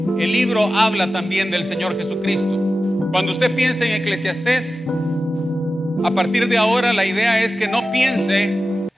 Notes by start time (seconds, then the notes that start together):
0.05 G3 B3 F4 A4
1.55 D5
1.75 B4
1.91 A4
2.11 G4
2.26 G3 D4 F4 A#4
2.35 B4
2.99 D#3 C4 D4 B4
3.05 E3
4.86 D3 C4 D4 B4
4.92 E3
5.96 G3 B3 F4 A4
7.66 G5
7.82 E5
8.04 D5
8.15 G3 D4 F4 B4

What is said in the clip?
el libro habla también del Señor Jesucristo. Cuando usted piense en Eclesiastés, a partir de ahora la idea es que no piense